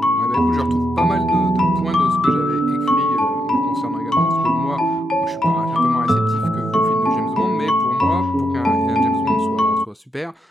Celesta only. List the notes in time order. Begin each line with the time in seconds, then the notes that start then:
0.02 C#6
0.34 B5
0.98 A5
1.29 A5
1.59 B5
1.94 D6
2.24 E6
2.88 C#6
3.18 A5
3.49 B5
4.12 C#6
4.45 B5
4.78 A5
5.10 A5
5.42 B5
5.76 D6
6.08 E6
6.74 C#6
7.06 A5
7.36 B5
7.68 C#6
8.00 B5
8.65 A5
8.96 A5
9.27 B5
9.59 C#6